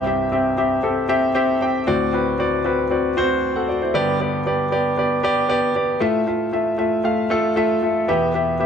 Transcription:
0.00 1.83 C2 medium
0.00 1.83 G2 medium
0.06 0.25 C4 medium
0.06 0.25 G4 medium
0.06 0.25 E5 medium
0.32 0.51 C4 medium
0.32 0.51 G4 medium
0.32 0.51 E5 medium
0.57 0.76 C4 medium
0.57 0.77 G4 medium
0.57 0.77 E5 medium
0.83 1.02 C4 medium
0.83 1.02 G4 medium
0.83 1.02 A4 medium
1.09 1.28 C4 medium
1.09 1.28 G4 medium
1.09 1.28 E5 medium
1.35 1.54 C4 medium
1.35 1.54 G4 medium
1.35 1.54 E5 medium
1.61 1.80 C4 medium
1.61 1.80 G4 medium
1.61 1.80 G5 medium
1.87 3.90 D2 medium
1.87 3.90 A2 medium
1.87 2.06 C4 medium
1.87 2.06 F#4 medium
1.87 2.06 D5 medium
2.13 2.32 C4 medium
2.13 2.32 F#4 medium
2.13 2.32 B4 medium
2.39 2.57 C4 medium
2.39 2.58 F#4 medium
2.39 2.58 D5 medium
2.65 2.83 C4 medium
2.65 2.84 F#4 medium
2.65 2.84 B4 medium
2.90 3.09 C4 medium
2.90 3.10 F#4 medium
2.90 3.10 D5 medium
3.17 3.35 C4 medium
3.17 3.35 F#4 medium
3.17 3.36 C5 medium
3.56 3.68 A4 soft
3.56 3.68 F#5 medium
3.68 3.81 F#4 soft
3.68 3.81 D5 medium
3.82 4.06 E4 soft
3.82 4.06 C5 medium
3.94 5.97 G2 medium
3.94 5.97 D3 medium
3.94 4.13 B3 medium
3.94 4.13 G4 medium
3.94 4.13 D5 medium
4.20 4.39 B3 medium
4.20 4.39 G4 medium
4.20 4.39 D5 medium
4.46 4.65 B3 medium
4.46 4.65 G4 medium
4.46 4.65 D5 medium
4.71 4.90 B3 medium
4.71 4.91 G4 medium
4.71 4.91 D5 medium
4.97 5.16 B3 medium
4.97 5.17 G4 medium
4.97 5.17 D5 medium
5.23 5.42 B3 medium
5.23 5.42 G4 medium
5.23 5.43 D5 medium
5.49 5.68 B3 medium
5.49 5.68 G4 medium
5.49 5.68 D5 medium
5.75 5.94 B3 medium
5.75 5.94 G4 medium
5.75 5.94 D5 medium
6.00 8.04 A2 medium
6.00 6.19 A3 medium
6.00 6.20 F4 medium
6.00 6.20 E5 medium
6.27 6.45 A3 medium
6.27 6.46 F4 medium
6.27 6.46 E5 medium
6.53 6.71 A3 medium
6.53 6.71 F4 medium
6.53 6.72 E5 medium
6.78 6.97 A3 medium
6.78 6.97 F4 medium
6.78 6.97 E5 medium
7.04 7.23 A3 medium
7.04 7.23 F4 medium
7.04 7.23 F5 medium
7.30 7.49 A3 medium
7.30 7.49 F4 medium
7.30 7.49 A4 medium
7.56 7.75 A3 medium
7.56 7.75 F4 medium
7.56 7.75 E5 medium
7.82 8.01 A3 medium
7.82 8.01 F4 medium
7.82 8.01 E5 medium
8.08 8.66 E2 medium
8.08 8.66 B2 medium
8.08 8.27 B3 medium
8.08 8.27 G4 medium
8.08 8.27 E5 medium
8.34 8.53 B3 medium
8.34 8.53 G4 medium
8.34 8.53 E5 medium
8.60 8.66 B3 medium
8.60 8.66 G4 medium
8.60 8.66 E5 medium

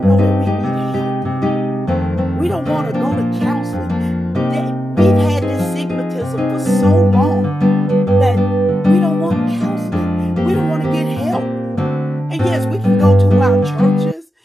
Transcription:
0.00 0.61 G2 medium
0.00 0.13 C4 medium
0.00 0.13 D#4 soft
0.00 0.13 G4 medium
0.18 0.44 C4 medium
0.18 0.44 D#4 medium
0.18 0.45 G4 medium
0.46 0.89 G#3 medium
0.46 0.89 D#4 medium
0.46 0.89 G4 medium
0.64 1.23 C3 medium
0.93 1.36 G#3 medium
0.93 1.36 D#4 medium
0.93 1.36 G4 medium
1.25 1.84 C3 medium
1.42 1.83 G#3 medium
1.42 1.83 D#4 medium
1.42 1.83 G4 medium
1.87 2.47 F2 medium
1.87 2.14 D#3 medium
1.87 2.14 A3 medium
1.87 2.14 C4 medium
2.17 2.47 D#3 soft
2.17 2.48 A3 soft
2.17 2.48 C4 medium
2.49 3.08 C3 medium
2.65 2.91 D#3 medium
2.65 2.92 A3 medium
2.65 2.92 C4 medium
2.94 3.37 F3 medium
2.94 3.37 A#3 medium
2.94 3.37 D4 medium
3.11 3.70 A#2 medium
3.40 3.83 F3 soft
3.40 3.83 A#3 medium
3.40 3.83 D4 medium
3.73 4.32 F2 medium
3.89 4.31 F3 medium
3.89 4.31 A#3 medium
3.89 4.31 D4 medium
4.35 4.94 C3 medium
4.35 4.92 A#3 medium
4.35 4.92 D#4 medium
4.35 4.93 G4 medium
4.97 5.56 G2 medium
4.97 5.26 A#3 medium
4.97 5.26 D#4 medium
4.97 5.27 G4 medium
5.41 5.84 C4 medium
5.41 5.84 D#4 medium
5.41 5.84 G#4 medium
5.59 6.18 F3 medium
5.89 6.19 C4 medium
5.89 6.19 D#4 medium
5.89 6.19 G#4 medium
6.21 6.80 C3 medium
6.37 6.63 C4 medium
6.37 6.63 D#4 medium
6.37 6.63 G#4 medium
6.65 7.11 G3 medium
6.65 7.12 B3 medium
6.65 7.12 D4 medium
6.83 7.42 G2 medium
7.13 7.42 G3 soft
7.13 7.42 B3 soft
7.13 7.43 D4 medium
7.44 8.03 D3 medium
7.60 7.86 G3 medium
7.60 7.87 B3 medium
7.60 7.87 D4 medium
7.89 8.01 G3 medium
7.89 8.01 B3 medium
7.89 8.01 D4 medium
8.07 8.66 G2 medium
8.07 8.33 G3 medium
8.07 8.33 B3 medium
8.07 8.33 D4 medium
8.37 8.79 G3 medium
8.37 8.79 B3 medium
8.37 8.79 D4 medium
8.69 9.27 D3 medium
8.84 9.26 G3 medium
8.84 9.26 B3 medium
8.84 9.26 D4 medium
9.30 9.89 A#2 medium
9.30 9.48 F3 medium
9.30 9.49 G#3 medium
9.30 9.49 D4 medium
9.60 9.87 F3 medium
9.60 9.87 G#3 soft
9.60 9.87 D4 medium
9.92 10.51 F2 medium
9.92 10.33 F3 medium
9.92 10.34 G#3 medium
9.92 10.34 D4 medium
10.36 10.79 A#3 medium
10.36 10.79 C4 medium
10.36 10.79 G4 medium
10.54 11.12 D#3 medium
10.83 11.13 A#3 medium
10.83 11.13 C4 medium
10.83 11.14 G4 medium
11.16 11.75 A#2 medium
11.32 11.73 A#3 medium
11.32 11.73 C4 medium
11.32 11.73 G4 medium
11.77 12.36 D3 medium
11.77 12.17 A3 medium
11.77 12.17 C4 medium
11.77 12.18 F#4 medium
12.39 12.98 A2 medium
12.39 12.68 A3 medium
12.39 12.68 C4 medium
12.39 12.68 F#4 medium
12.84 13.26 G3 medium
12.84 13.26 B3 medium
12.84 13.26 D4 medium
13.01 13.60 G2 medium
13.30 13.60 G3 medium
13.30 13.60 B3 medium
13.30 13.61 D4 medium
13.62 14.13 D3 medium
13.78 14.13 G3 medium
13.78 14.13 B3 medium
13.78 14.13 D4 medium

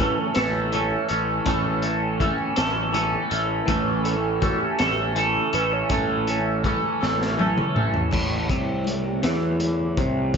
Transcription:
0.00 0.11 A1 loud
0.00 1.44 A2 loud
0.00 0.31 E3 soft
0.00 0.72 E3 medium
0.00 0.32 A3 soft
0.00 0.37 A3 medium
0.00 0.32 C#4 medium
0.00 0.36 C#4 medium
0.00 0.35 A4 medium
0.00 0.19 B4 loud
0.17 0.27 A4 medium
0.17 low conga medium
0.34 0.93 A1 medium
0.34 0.73 A3 medium
0.34 0.74 C#4 medium
0.34 0.75 A4 medium
0.34 0.73 B4 loud
0.34 snare loud
0.34 closed hi-hat loud
0.72 1.46 E3 medium
0.72 1.11 A3 medium
0.72 1.10 C#4 medium
0.72 1.08 A4 medium
0.72 1.08 C#5 loud
0.72 closed hi-hat medium
0.72 high conga loud
0.72 low conga soft
0.91 low conga medium
1.09 1.39 A1 medium
1.09 1.46 A3 medium
1.09 1.47 C#4 medium
1.09 1.48 A4 medium
1.09 closed hi-hat medium
1.45 2.32 A1 medium
1.45 3.66 A2 medium
1.45 2.53 E3 medium
1.45 2.19 E3 medium
1.45 2.53 A3 medium
1.45 1.84 A3 loud
1.45 2.54 C#4 medium
1.45 1.83 C#4 loud
1.45 1.81 A4 loud
1.45 kick loud
1.45 closed hi-hat loud
1.45 high conga loud
1.64 low conga medium
1.82 2.20 A3 medium
1.82 2.21 C#4 medium
1.82 2.22 A4 medium
1.82 closed hi-hat medium
1.82 low conga soft
2.20 2.92 E3 medium
2.20 2.58 A3 medium
2.20 2.57 C#4 medium
2.20 2.56 A4 medium
2.20 kick medium
2.20 closed hi-hat medium
2.20 high conga loud
2.39 low conga medium
2.56 3.15 A1 loud
2.56 2.93 A3 medium
2.56 2.94 C#4 medium
2.56 2.95 A4 medium
2.56 snare loud
2.56 closed hi-hat loud
2.92 3.67 E3 medium
2.92 3.32 A3 medium
2.92 3.31 C#4 medium
2.92 3.29 A4 loud
2.92 closed hi-hat medium
2.92 high conga loud
2.92 low conga soft
3.13 low conga medium
3.30 3.60 A1 loud
3.30 3.68 A3 medium
3.30 3.68 C#4 medium
3.30 3.69 A4 medium
3.30 closed hi-hat medium
3.62 4.16 E3 medium
3.62 4.16 A3 soft
3.62 3.69 A#4 medium
3.62 4.01 B4 medium
3.66 4.54 A1 loud
3.66 5.89 A2 medium
3.66 4.40 E3 loud
3.66 4.06 A3 medium
3.66 4.17 C#4 medium
3.66 4.05 C#4 loud
3.66 4.03 A4 loud
3.66 kick loud
3.66 closed hi-hat loud
3.66 high conga loud
3.86 low conga medium
4.04 4.42 A3 medium
4.04 4.42 C#4 medium
4.04 4.43 A4 medium
4.04 4.44 A4 medium
4.04 closed hi-hat medium
4.41 5.15 E3 medium
4.41 4.81 A3 medium
4.41 4.79 C#4 medium
4.41 4.59 F#4 medium
4.41 4.78 A4 medium
4.41 kick medium
4.41 closed hi-hat medium
4.41 high conga loud
4.61 5.12 G4 medium
4.61 low conga medium
4.78 5.37 A1 medium
4.78 5.16 A3 medium
4.78 5.17 C#4 medium
4.78 5.18 A4 medium
4.78 snare loud
4.78 closed hi-hat medium
5.15 5.90 E3 medium
5.15 5.56 A3 medium
5.15 5.54 C#4 medium
5.15 5.55 A4 loud
5.15 5.53 A4 medium
5.15 closed hi-hat medium
5.35 low conga medium
5.53 5.82 A1 loud
5.53 5.90 A3 medium
5.53 5.90 C#4 medium
5.53 5.91 A4 medium
5.53 5.73 B4 loud
5.53 closed hi-hat medium
5.73 5.92 C#5 loud
5.89 6.76 A1 medium
5.89 6.64 A2 medium
5.89 6.62 E3 loud
5.89 6.40 E3 medium
5.89 6.40 A3 medium
5.89 6.29 A3 loud
5.89 6.40 C#4 medium
5.89 6.28 C#4 loud
5.89 6.26 A4 loud
5.89 6.29 A4 loud
5.89 kick loud
5.89 closed hi-hat medium
5.89 high conga medium
6.10 low conga medium
6.27 6.64 A3 medium
6.27 6.65 C#4 medium
6.27 6.65 A4 medium
6.27 6.63 C#5 medium
6.27 closed hi-hat medium
6.64 7.36 E3 medium
6.64 7.02 A3 medium
6.64 7.01 C#4 medium
6.64 7.00 A4 medium
6.64 kick medium
6.64 closed hi-hat medium
6.64 high conga medium
6.82 low conga medium
7.01 7.59 A1 loud
7.01 7.37 A3 medium
7.01 7.38 C#4 medium
7.01 7.39 A4 medium
7.01 snare medium
7.22 snare medium
7.37 8.10 E3 medium
7.37 7.77 A3 medium
7.37 7.75 C#4 loud
7.37 7.74 A4 loud
7.37 high tom medium
7.37 high conga medium
7.56 mid tom medium
7.56 low conga medium
7.75 8.04 A1 loud
7.75 8.09 E3 medium
7.75 8.09 A3 medium
7.75 8.11 A3 medium
7.75 8.11 C#4 medium
7.75 8.10 C#4 medium
7.75 8.10 A4 medium
7.75 mid tom medium
7.94 floor tom medium
8.11 8.47 A1 medium
8.11 8.48 A2 loud
8.11 10.37 A3 medium
8.11 10.37 E4 medium
8.11 10.37 C#5 medium
8.11 kick loud
8.11 crash loud
8.11 high conga medium
8.29 low conga medium
8.49 9.20 C2 medium
8.49 9.22 C3 medium
8.49 kick loud
8.49 closed hi-hat medium
8.49 low conga soft
8.84 closed hi-hat medium
8.84 high conga loud
9.04 low conga medium
9.23 9.94 E2 medium
9.23 9.96 E3 medium
9.23 snare loud
9.23 closed hi-hat loud
9.60 closed hi-hat medium
9.60 high conga medium
9.60 low conga soft
9.79 low conga medium
9.97 10.37 C2 medium
9.97 10.37 C3 loud
9.97 kick loud
9.97 closed hi-hat medium
10.34 high conga loud

